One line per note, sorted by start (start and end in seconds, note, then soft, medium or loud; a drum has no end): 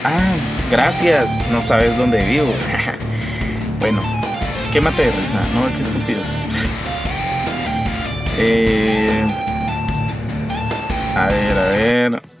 0.00 0.16 D3 medium
0.00 0.16 A3 medium
0.00 0.16 C4 medium
0.00 0.16 F4 medium
0.07 0.16 D2 medium
0.07 0.16 A2 medium
0.17 0.56 D1 loud
0.17 0.58 D2 medium
0.17 0.58 A2 medium
0.17 0.58 D3 loud
0.17 0.59 D3 medium
0.17 0.59 A3 medium
0.17 0.59 D4 medium
0.17 0.59 F4 medium
0.17 kick loud
0.17 crash loud
0.17 china medium
0.58 0.96 F1 medium
0.58 0.98 F2 medium
0.58 0.98 C3 medium
0.58 0.99 F3 medium
0.58 0.99 F3 loud
0.58 0.99 C4 medium
0.58 0.99 G4 medium
0.58 0.99 F5 medium
0.58 kick loud
0.58 china medium
0.82 1.20 G5 loud
0.98 1.19 E1 medium
0.98 1.19 E2 loud
0.98 1.19 B2 loud
0.98 2.20 D3 medium
0.98 1.19 E3 loud
0.98 2.20 A3 medium
0.98 2.59 D4 medium
0.98 2.20 F4 medium
0.98 snare loud
0.98 china medium
1.19 1.39 D1 medium
1.19 1.36 D2 medium
1.19 1.36 A2 medium
1.19 1.41 G5 loud
1.39 1.59 D1 loud
1.39 1.58 D2 loud
1.39 1.59 A2 loud
1.39 1.60 D3 loud
1.39 1.60 F5 loud
1.39 kick loud
1.39 china medium
1.59 1.79 D1 medium
1.59 1.76 D2 medium
1.59 1.76 A2 medium
1.59 1.81 F5 medium
1.80 1.99 F1 loud
1.80 1.98 F2 medium
1.80 1.99 C3 medium
1.80 2.00 F3 medium
1.80 2.60 F5 loud
1.80 kick loud
1.80 china medium
1.99 2.19 D1 medium
1.99 2.16 D2 medium
1.99 2.16 A2 medium
2.19 2.58 C2 loud
2.19 2.59 C3 medium
2.19 2.61 C3 medium
2.19 2.60 G3 loud
2.19 2.61 G3 medium
2.19 2.60 C4 loud
2.19 2.61 C5 medium
2.19 kick loud
2.19 china medium
2.60 2.80 D1 medium
2.60 2.77 D2 medium
2.60 2.77 A2 medium
2.60 7.01 D3 medium
2.60 7.02 A3 medium
2.60 5.01 D4 medium
2.60 7.01 F4 medium
2.60 snare loud
2.60 china medium
3.00 3.19 D1 medium
3.00 3.17 D2 medium
3.00 3.17 A2 medium
3.00 china medium
3.20 3.39 D1 medium
3.20 3.37 D2 medium
3.20 3.38 A2 medium
3.41 3.60 D1 loud
3.41 3.57 D2 medium
3.41 3.58 A2 medium
3.41 kick loud
3.41 china medium
3.61 3.80 D1 medium
3.61 3.78 D2 medium
3.61 3.78 A2 medium
3.80 4.00 D1 medium
3.80 3.98 D2 medium
3.80 3.98 A2 medium
3.80 4.02 C6 loud
3.80 china medium
4.01 4.21 D1 medium
4.01 4.18 D2 medium
4.01 4.18 A2 medium
4.01 4.14 A5 loud
4.14 4.26 G#5 loud
4.22 4.34 G5 loud
4.22 snare loud
4.22 china medium
4.34 4.45 F5 medium
4.41 4.61 A1 loud
4.41 4.61 A2 loud
4.41 4.62 E3 loud
4.41 4.62 A3 loud
4.41 4.55 D5 loud
4.41 kick loud
4.55 4.64 C5 medium
4.62 4.81 D1 medium
4.62 4.78 D2 medium
4.62 4.79 A2 medium
4.62 4.74 A4 medium
4.62 china medium
4.74 4.83 G#4 medium
4.82 5.01 C2 loud
4.82 5.02 C3 medium
4.82 5.02 G3 loud
4.82 5.03 C4 loud
4.82 4.93 G4 loud
4.82 kick loud
4.94 5.03 F4 medium
5.02 5.21 G1 loud
5.02 5.22 G2 medium
5.02 5.22 D3 loud
5.02 5.23 G3 loud
5.02 7.04 C4 medium
5.02 5.22 D4 medium
5.02 kick loud
5.02 china medium
5.21 5.41 D1 medium
5.21 5.40 D2 medium
5.21 5.40 A2 medium
5.21 6.41 D4 loud
5.43 5.62 A#1 loud
5.43 5.63 A#2 loud
5.43 5.63 F3 medium
5.43 5.64 A#3 loud
5.43 kick loud
5.43 china medium
5.63 5.82 D1 medium
5.63 5.80 D2 medium
5.63 5.80 A2 medium
5.83 6.02 D1 medium
5.83 6.00 D2 medium
5.83 6.00 A2 medium
5.83 snare loud
5.83 china medium
6.24 6.43 D1 medium
6.24 6.41 D2 medium
6.24 6.41 A2 medium
6.24 china medium
6.44 6.63 D1 medium
6.44 6.61 D2 medium
6.44 6.61 A2 medium
6.65 7.02 D1 loud
6.65 7.06 D2 medium
6.65 7.06 A2 loud
6.65 7.07 D3 loud
6.65 kick loud
6.65 china medium
6.65 crash loud
6.87 7.06 F5 loud
7.05 7.43 F1 loud
7.05 7.44 F2 medium
7.05 7.45 C3 medium
7.05 7.45 F3 medium
7.05 7.45 F3 loud
7.05 7.45 C4 medium
7.05 7.45 G4 medium
7.05 7.46 F5 medium
7.05 7.45 G5 loud
7.05 kick loud
7.05 china medium
7.45 7.64 E1 medium
7.45 7.65 E2 loud
7.45 7.65 B2 loud
7.45 8.66 D3 medium
7.45 7.66 E3 loud
7.45 8.66 A3 medium
7.45 11.87 D4 medium
7.45 8.66 F4 medium
7.45 7.66 F5 loud
7.45 snare loud
7.45 china medium
7.64 7.84 D1 medium
7.64 7.82 D2 medium
7.64 7.82 A2 medium
7.64 7.86 G5 loud
7.85 8.05 D1 loud
7.85 8.06 D2 loud
7.85 8.06 A2 loud
7.85 8.06 D3 loud
7.85 8.06 F5 loud
7.85 kick loud
7.85 china medium
8.06 8.25 D1 medium
8.06 8.23 D2 medium
8.06 8.23 A2 medium
8.06 8.26 D5 loud
8.26 8.46 F1 loud
8.26 8.46 F2 loud
8.26 8.47 C3 loud
8.26 8.47 F3 loud
8.26 8.48 D5 loud
8.26 kick loud
8.26 china medium
8.47 8.66 D1 medium
8.47 8.63 D2 medium
8.47 8.64 A2 medium
8.66 9.05 C2 medium
8.66 9.06 C3 loud
8.66 9.08 C3 medium
8.66 9.07 G3 medium
8.66 9.08 G3 medium
8.66 9.07 C4 loud
8.66 9.08 C5 medium
8.66 kick loud
8.66 china medium
8.88 9.08 A5 loud
9.07 9.26 D1 medium
9.07 9.23 D2 medium
9.07 9.24 A2 medium
9.07 11.88 D3 medium
9.07 11.88 A3 medium
9.07 11.89 F4 loud
9.07 snare loud
9.07 china medium
9.11 9.29 A5 loud
9.29 9.68 G5 loud
9.47 9.67 D1 medium
9.47 9.64 D2 medium
9.47 9.64 A2 medium
9.47 china medium
9.68 9.87 D1 medium
9.68 9.84 D2 medium
9.68 9.85 A2 medium
9.68 10.08 A5 loud
9.88 10.07 D1 medium
9.88 10.05 D2 medium
9.88 10.05 A2 medium
9.88 kick loud
9.88 china medium
10.08 10.27 D1 medium
10.08 10.25 D2 medium
10.08 10.25 A2 medium
10.28 10.47 D1 medium
10.28 10.45 D2 medium
10.28 10.46 A2 medium
10.28 china medium
10.47 10.67 D1 medium
10.47 10.66 D2 medium
10.47 10.66 A2 medium
10.47 10.70 A5 loud
10.70 10.91 A5 loud
10.70 snare loud
10.70 china medium
10.89 11.08 A1 loud
10.89 11.09 A2 loud
10.89 11.10 E3 loud
10.89 11.10 A3 loud
10.89 11.30 G5 loud
10.89 kick loud
11.08 11.28 D1 medium
11.08 11.26 D2 medium
11.08 11.26 A2 medium
11.08 china medium
11.29 11.49 C2 medium
11.29 11.49 C3 loud
11.29 11.50 G3 loud
11.29 11.50 C4 loud
11.29 11.70 A5 loud
11.29 kick loud
11.50 11.69 F1 loud
11.50 11.70 F2 medium
11.50 11.70 C3 medium
11.50 11.70 F3 loud
11.50 kick loud
11.50 china medium
11.70 11.90 D1 medium
11.70 11.90 D2 medium
11.70 11.90 A2 medium
11.70 11.90 D3 medium